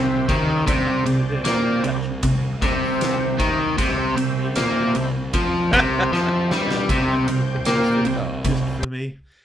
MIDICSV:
0, 0, Header, 1, 5, 480
1, 0, Start_track
1, 0, Key_signature, 0, "major"
1, 0, Tempo, 777202
1, 417, Time_signature, 4, 2, 24, 8
1, 5466, End_track
2, 0, Start_track
2, 0, Title_t, "Tonewheel organ"
2, 0, Program_c, 0, 16
2, 0, Note_on_c, 0, 67, 73
2, 0, Note_on_c, 0, 72, 74
2, 0, Note_on_c, 0, 76, 85
2, 283, Note_off_c, 0, 67, 0
2, 284, Note_off_c, 0, 72, 0
2, 287, Note_off_c, 0, 76, 0
2, 416, Note_on_c, 0, 74, 86
2, 417, Note_on_c, 0, 72, 72
2, 421, Note_on_c, 0, 67, 85
2, 1213, Note_off_c, 0, 72, 0
2, 1213, Note_off_c, 0, 74, 0
2, 1215, Note_off_c, 0, 67, 0
2, 1626, Note_on_c, 0, 72, 69
2, 1631, Note_on_c, 0, 67, 78
2, 1631, Note_on_c, 0, 76, 84
2, 2219, Note_off_c, 0, 72, 0
2, 2221, Note_off_c, 0, 67, 0
2, 2221, Note_off_c, 0, 76, 0
2, 2340, Note_on_c, 0, 67, 78
2, 2345, Note_on_c, 0, 72, 72
2, 2355, Note_on_c, 0, 76, 90
2, 3134, Note_off_c, 0, 67, 0
2, 3137, Note_off_c, 0, 72, 0
2, 3142, Note_off_c, 0, 76, 0
2, 3522, Note_on_c, 0, 72, 67
2, 3526, Note_on_c, 0, 67, 76
2, 3529, Note_on_c, 0, 76, 81
2, 4126, Note_off_c, 0, 72, 0
2, 4128, Note_off_c, 0, 67, 0
2, 4130, Note_off_c, 0, 76, 0
2, 4250, Note_on_c, 0, 67, 79
2, 4253, Note_on_c, 0, 72, 72
2, 4255, Note_on_c, 0, 79, 86
2, 5048, Note_off_c, 0, 67, 0
2, 5050, Note_off_c, 0, 72, 0
2, 5051, Note_off_c, 0, 79, 0
2, 5433, Note_on_c, 0, 72, 73
2, 5434, Note_on_c, 0, 67, 76
2, 5440, Note_on_c, 0, 76, 82
2, 5466, Note_off_c, 0, 67, 0
2, 5466, Note_off_c, 0, 72, 0
2, 5466, Note_off_c, 0, 76, 0
2, 5466, End_track
3, 0, Start_track
3, 0, Title_t, "Overdriven electric guitar"
3, 0, Program_c, 1, 29
3, 0, Note_on_c, 1, 48, 96
3, 167, Note_off_c, 1, 48, 0
3, 175, Note_on_c, 1, 51, 97
3, 408, Note_off_c, 1, 51, 0
3, 410, Note_on_c, 1, 48, 104
3, 647, Note_off_c, 1, 48, 0
3, 653, Note_on_c, 1, 48, 69
3, 847, Note_off_c, 1, 48, 0
3, 892, Note_on_c, 1, 58, 95
3, 1128, Note_off_c, 1, 58, 0
3, 1135, Note_on_c, 1, 48, 70
3, 1328, Note_off_c, 1, 48, 0
3, 1378, Note_on_c, 1, 48, 67
3, 1570, Note_off_c, 1, 48, 0
3, 1619, Note_on_c, 1, 48, 96
3, 2091, Note_off_c, 1, 48, 0
3, 2095, Note_on_c, 1, 51, 92
3, 2329, Note_off_c, 1, 51, 0
3, 2333, Note_on_c, 1, 48, 100
3, 2566, Note_off_c, 1, 48, 0
3, 2573, Note_on_c, 1, 48, 67
3, 2768, Note_off_c, 1, 48, 0
3, 2818, Note_on_c, 1, 58, 96
3, 3051, Note_off_c, 1, 58, 0
3, 3060, Note_on_c, 1, 48, 70
3, 3251, Note_off_c, 1, 48, 0
3, 3299, Note_on_c, 1, 53, 97
3, 3531, Note_off_c, 1, 53, 0
3, 3539, Note_on_c, 1, 48, 94
3, 3771, Note_off_c, 1, 48, 0
3, 3784, Note_on_c, 1, 53, 94
3, 4013, Note_off_c, 1, 53, 0
3, 4025, Note_on_c, 1, 55, 94
3, 4254, Note_off_c, 1, 55, 0
3, 4260, Note_on_c, 1, 48, 104
3, 4491, Note_off_c, 1, 48, 0
3, 4498, Note_on_c, 1, 48, 66
3, 4689, Note_off_c, 1, 48, 0
3, 4734, Note_on_c, 1, 58, 100
3, 4968, Note_off_c, 1, 58, 0
3, 4980, Note_on_c, 1, 48, 67
3, 5170, Note_off_c, 1, 48, 0
3, 5219, Note_on_c, 1, 48, 65
3, 5409, Note_off_c, 1, 48, 0
3, 5466, End_track
4, 0, Start_track
4, 0, Title_t, "Picked electric bass"
4, 0, Program_c, 2, 34
4, 0, Note_on_c, 2, 36, 90
4, 151, Note_off_c, 2, 36, 0
4, 181, Note_on_c, 2, 39, 89
4, 402, Note_off_c, 2, 39, 0
4, 417, Note_on_c, 2, 36, 89
4, 640, Note_off_c, 2, 36, 0
4, 661, Note_on_c, 2, 36, 76
4, 882, Note_off_c, 2, 36, 0
4, 905, Note_on_c, 2, 46, 88
4, 1124, Note_off_c, 2, 46, 0
4, 1142, Note_on_c, 2, 36, 77
4, 1363, Note_off_c, 2, 36, 0
4, 1378, Note_on_c, 2, 36, 70
4, 1601, Note_off_c, 2, 36, 0
4, 1618, Note_on_c, 2, 36, 89
4, 2073, Note_off_c, 2, 36, 0
4, 2097, Note_on_c, 2, 39, 91
4, 2321, Note_off_c, 2, 39, 0
4, 2333, Note_on_c, 2, 36, 89
4, 2559, Note_off_c, 2, 36, 0
4, 2572, Note_on_c, 2, 36, 75
4, 2798, Note_off_c, 2, 36, 0
4, 2815, Note_on_c, 2, 46, 84
4, 3040, Note_off_c, 2, 46, 0
4, 3060, Note_on_c, 2, 36, 74
4, 3282, Note_off_c, 2, 36, 0
4, 3297, Note_on_c, 2, 41, 86
4, 3521, Note_off_c, 2, 41, 0
4, 3542, Note_on_c, 2, 36, 83
4, 3763, Note_off_c, 2, 36, 0
4, 3777, Note_on_c, 2, 41, 89
4, 4000, Note_off_c, 2, 41, 0
4, 4020, Note_on_c, 2, 43, 80
4, 4242, Note_off_c, 2, 43, 0
4, 4259, Note_on_c, 2, 36, 81
4, 4481, Note_off_c, 2, 36, 0
4, 4498, Note_on_c, 2, 36, 72
4, 4721, Note_off_c, 2, 36, 0
4, 4739, Note_on_c, 2, 46, 88
4, 4961, Note_off_c, 2, 46, 0
4, 4973, Note_on_c, 2, 36, 76
4, 5197, Note_off_c, 2, 36, 0
4, 5218, Note_on_c, 2, 36, 71
4, 5440, Note_off_c, 2, 36, 0
4, 5466, End_track
5, 0, Start_track
5, 0, Title_t, "Drums"
5, 178, Note_on_c, 9, 36, 104
5, 181, Note_on_c, 9, 51, 61
5, 240, Note_off_c, 9, 36, 0
5, 243, Note_off_c, 9, 51, 0
5, 417, Note_on_c, 9, 36, 105
5, 420, Note_on_c, 9, 51, 83
5, 479, Note_off_c, 9, 36, 0
5, 482, Note_off_c, 9, 51, 0
5, 657, Note_on_c, 9, 51, 62
5, 718, Note_off_c, 9, 51, 0
5, 895, Note_on_c, 9, 51, 81
5, 902, Note_on_c, 9, 38, 98
5, 956, Note_off_c, 9, 51, 0
5, 963, Note_off_c, 9, 38, 0
5, 1137, Note_on_c, 9, 51, 62
5, 1198, Note_off_c, 9, 51, 0
5, 1376, Note_on_c, 9, 51, 90
5, 1378, Note_on_c, 9, 36, 86
5, 1437, Note_off_c, 9, 51, 0
5, 1440, Note_off_c, 9, 36, 0
5, 1619, Note_on_c, 9, 36, 104
5, 1620, Note_on_c, 9, 51, 65
5, 1681, Note_off_c, 9, 36, 0
5, 1682, Note_off_c, 9, 51, 0
5, 1859, Note_on_c, 9, 51, 83
5, 1866, Note_on_c, 9, 38, 95
5, 1921, Note_off_c, 9, 51, 0
5, 1928, Note_off_c, 9, 38, 0
5, 2098, Note_on_c, 9, 36, 99
5, 2098, Note_on_c, 9, 51, 66
5, 2160, Note_off_c, 9, 36, 0
5, 2160, Note_off_c, 9, 51, 0
5, 2337, Note_on_c, 9, 36, 98
5, 2337, Note_on_c, 9, 51, 94
5, 2399, Note_off_c, 9, 36, 0
5, 2399, Note_off_c, 9, 51, 0
5, 2578, Note_on_c, 9, 51, 73
5, 2640, Note_off_c, 9, 51, 0
5, 2813, Note_on_c, 9, 51, 85
5, 2820, Note_on_c, 9, 38, 99
5, 2875, Note_off_c, 9, 51, 0
5, 2882, Note_off_c, 9, 38, 0
5, 3055, Note_on_c, 9, 51, 65
5, 3117, Note_off_c, 9, 51, 0
5, 3294, Note_on_c, 9, 51, 87
5, 3297, Note_on_c, 9, 36, 102
5, 3356, Note_off_c, 9, 51, 0
5, 3358, Note_off_c, 9, 36, 0
5, 3538, Note_on_c, 9, 36, 98
5, 3542, Note_on_c, 9, 51, 68
5, 3600, Note_off_c, 9, 36, 0
5, 3604, Note_off_c, 9, 51, 0
5, 3789, Note_on_c, 9, 38, 54
5, 3850, Note_off_c, 9, 38, 0
5, 4022, Note_on_c, 9, 38, 82
5, 4084, Note_off_c, 9, 38, 0
5, 4141, Note_on_c, 9, 38, 83
5, 4203, Note_off_c, 9, 38, 0
5, 4257, Note_on_c, 9, 36, 103
5, 4260, Note_on_c, 9, 51, 80
5, 4319, Note_off_c, 9, 36, 0
5, 4322, Note_off_c, 9, 51, 0
5, 4495, Note_on_c, 9, 51, 67
5, 4556, Note_off_c, 9, 51, 0
5, 4726, Note_on_c, 9, 51, 81
5, 4733, Note_on_c, 9, 38, 94
5, 4788, Note_off_c, 9, 51, 0
5, 4795, Note_off_c, 9, 38, 0
5, 4971, Note_on_c, 9, 51, 59
5, 5033, Note_off_c, 9, 51, 0
5, 5216, Note_on_c, 9, 36, 86
5, 5216, Note_on_c, 9, 51, 86
5, 5278, Note_off_c, 9, 36, 0
5, 5278, Note_off_c, 9, 51, 0
5, 5466, End_track
0, 0, End_of_file